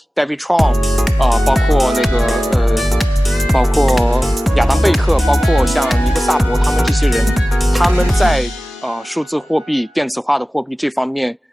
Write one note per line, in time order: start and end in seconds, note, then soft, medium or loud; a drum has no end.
0.59 1.00 F#1 medium
0.59 0.94 A3 medium
0.59 0.94 E4 medium
0.59 0.94 F#4 medium
0.59 0.94 G#4 loud
0.59 1.28 C#5 loud
0.59 kick loud
0.59 closed hi-hat medium
0.59 cabasa medium
0.74 cabasa soft
0.83 open hi-hat loud
0.98 1.05 A1 medium
0.98 1.05 A3 loud
0.98 1.05 E4 medium
0.98 1.05 F#4 medium
0.98 1.05 G#4 loud
0.98 closed hi-hat medium
0.98 cabasa medium
1.07 finger snap loud
1.07 kick loud
1.07 closed hi-hat medium
1.07 cabasa medium
1.22 1.51 F#1 medium
1.22 closed hi-hat soft
1.22 cabasa soft
1.32 1.67 A3 medium
1.32 1.67 E4 medium
1.32 1.67 F#4 medium
1.32 1.67 G#4 medium
1.32 1.57 F#5 loud
1.32 open hi-hat loud
1.46 closed hi-hat medium
1.46 cabasa medium
1.56 1.70 F#4 medium
1.56 1.80 E5 loud
1.56 kick loud
1.56 closed hi-hat medium
1.56 cabasa medium
1.70 1.77 F#1 loud
1.70 2.02 A3 loud
1.70 2.02 E4 medium
1.70 2.02 F#4 medium
1.70 2.02 G#4 loud
1.70 cabasa soft
1.80 2.30 E5 loud
1.80 open hi-hat loud
1.95 2.16 B4 medium
1.95 closed hi-hat medium
1.95 cabasa medium
2.04 2.15 E1 loud
2.04 2.26 A3 medium
2.04 2.26 F#4 medium
2.04 finger snap loud
2.04 kick loud
2.04 cross-stick medium
2.04 closed hi-hat medium
2.04 cabasa medium
2.19 2.26 E1 medium
2.19 2.25 C#5 medium
2.19 closed hi-hat soft
2.19 cabasa soft
2.28 2.50 A3 medium
2.28 2.50 E4 medium
2.28 2.50 F#4 medium
2.28 2.50 G#4 loud
2.28 2.38 C#5 medium
2.28 4.22 D5 loud
2.28 cross-stick medium
2.28 open hi-hat loud
2.43 closed hi-hat medium
2.43 cabasa medium
2.53 2.93 G1 loud
2.53 2.88 A#3 medium
2.53 2.88 G4 medium
2.53 2.88 A4 loud
2.53 kick loud
2.53 closed hi-hat medium
2.53 cabasa medium
2.68 cabasa soft
2.77 2.86 D5 medium
2.77 open hi-hat loud
2.91 2.98 A#1 medium
2.91 2.98 A#3 loud
2.91 2.98 F4 medium
2.91 2.98 G4 medium
2.91 2.99 A4 loud
2.91 2.98 D5 medium
2.91 closed hi-hat soft
2.91 cabasa medium
3.01 finger snap loud
3.01 kick loud
3.01 closed hi-hat medium
3.01 cabasa medium
3.16 3.45 G1 medium
3.16 closed hi-hat soft
3.16 cabasa soft
3.25 3.60 A#3 medium
3.25 3.61 F4 medium
3.25 3.61 G4 medium
3.25 3.61 A4 medium
3.25 3.64 C5 medium
3.25 open hi-hat loud
3.40 closed hi-hat medium
3.40 cabasa medium
3.49 3.60 G1 medium
3.49 kick loud
3.49 closed hi-hat medium
3.49 cabasa medium
3.64 3.95 A#3 loud
3.64 3.95 F4 medium
3.64 3.95 G4 medium
3.64 3.95 A4 loud
3.64 cabasa soft
3.74 4.06 G1 medium
3.74 open hi-hat loud
3.88 cross-stick medium
3.88 open hi-hat medium
3.88 cabasa medium
3.97 4.20 A#3 medium
3.97 4.20 F4 medium
3.97 4.20 G4 medium
3.97 4.20 A4 medium
3.97 finger snap loud
3.97 kick loud
3.97 closed hi-hat medium
3.97 cabasa medium
4.13 closed hi-hat soft
4.13 cabasa soft
4.22 4.32 G1 medium
4.22 4.44 A#3 medium
4.22 4.44 F4 medium
4.22 4.44 G4 medium
4.22 4.44 A4 loud
4.22 open hi-hat loud
4.37 closed hi-hat medium
4.37 cabasa medium
4.46 4.87 C#2 loud
4.46 4.81 C#4 medium
4.46 4.81 D#4 medium
4.46 4.81 E4 medium
4.46 4.81 B4 loud
4.46 8.34 B4 medium
4.46 4.91 C#5 loud
4.46 kick loud
4.46 closed hi-hat medium
4.46 cabasa medium
4.61 cabasa soft
4.70 open hi-hat loud
4.85 4.92 E2 medium
4.85 4.92 C#4 loud
4.85 4.92 D#4 medium
4.85 4.92 E4 medium
4.85 4.92 B4 loud
4.85 closed hi-hat medium
4.85 low conga medium
4.85 cabasa medium
4.94 finger snap loud
4.94 kick loud
4.94 closed hi-hat medium
4.94 cabasa medium
5.09 5.39 C#2 medium
5.09 closed hi-hat soft
5.09 cabasa soft
5.19 5.54 C#4 medium
5.19 5.54 D#4 medium
5.19 5.54 E4 medium
5.19 5.54 B4 medium
5.19 5.45 F#5 loud
5.19 open hi-hat loud
5.33 closed hi-hat medium
5.33 cabasa medium
5.43 5.57 C#4 medium
5.43 5.91 E5 loud
5.43 kick loud
5.43 closed hi-hat medium
5.43 cabasa medium
5.58 5.64 C#2 loud
5.58 5.89 B3 medium
5.58 5.89 C#4 loud
5.58 5.89 E4 medium
5.58 5.89 B4 loud
5.58 cabasa soft
5.67 open hi-hat loud
5.67 high conga medium
5.82 6.03 F#4 medium
5.82 closed hi-hat medium
5.82 cabasa medium
5.91 6.02 B1 loud
5.91 6.13 C#4 medium
5.91 6.13 D#4 medium
5.91 6.13 B4 loud
5.91 6.32 G#5 loud
5.91 finger snap loud
5.91 kick loud
5.91 cross-stick medium
5.91 closed hi-hat medium
5.91 cabasa medium
6.06 6.13 B1 medium
6.06 closed hi-hat soft
6.06 cabasa soft
6.16 6.37 B3 medium
6.16 6.37 F#4 medium
6.16 6.37 G#4 medium
6.16 6.37 A#4 loud
6.16 cross-stick medium
6.16 open hi-hat loud
6.30 7.85 F#5 loud
6.30 closed hi-hat medium
6.30 cabasa medium
6.40 6.80 G#1 loud
6.40 6.75 B3 medium
6.40 6.75 F#4 medium
6.40 6.75 G#4 medium
6.40 6.75 A#4 loud
6.40 kick loud
6.40 closed hi-hat medium
6.40 cabasa medium
6.55 cabasa soft
6.64 open hi-hat loud
6.79 6.85 B1 medium
6.79 6.86 B3 loud
6.79 6.86 F#4 medium
6.79 6.86 G#4 medium
6.79 6.86 A#4 loud
6.79 closed hi-hat medium
6.79 low conga medium
6.79 cabasa medium
6.88 finger snap loud
6.88 kick loud
6.88 closed hi-hat medium
6.88 cabasa medium
7.03 7.32 G#1 medium
7.03 closed hi-hat soft
7.03 cabasa soft
7.12 7.48 B3 medium
7.12 7.48 F#4 medium
7.12 7.48 G#4 medium
7.12 7.48 A#4 medium
7.12 7.22 D#5 medium
7.12 open hi-hat loud
7.27 7.33 D#5 medium
7.27 closed hi-hat medium
7.27 high conga loud
7.27 cabasa medium
7.36 7.47 G#1 medium
7.36 7.46 C#5 medium
7.36 kick loud
7.36 closed hi-hat medium
7.36 cabasa medium
7.51 7.83 B3 loud
7.51 7.83 F#4 medium
7.51 7.83 G#4 medium
7.51 7.83 A#4 loud
7.51 7.57 C#5 medium
7.51 cabasa soft
7.61 7.93 G#1 medium
7.61 open hi-hat loud
7.75 cross-stick medium
7.75 open hi-hat medium
7.75 cabasa medium
7.84 8.07 B3 medium
7.84 8.07 F#4 medium
7.84 8.07 G#4 medium
7.84 8.07 A#4 loud
7.84 finger snap loud
7.84 kick loud
7.84 closed hi-hat medium
7.84 cabasa medium
7.99 closed hi-hat soft
7.99 high conga medium
7.99 cabasa soft
8.09 8.32 F#1 loud
8.09 8.28 A3 medium
8.09 8.28 E4 medium
8.09 8.28 F#4 medium
8.09 8.28 G#4 loud
8.09 8.32 F#5 medium
8.09 kick loud
8.09 crash medium
8.24 high conga medium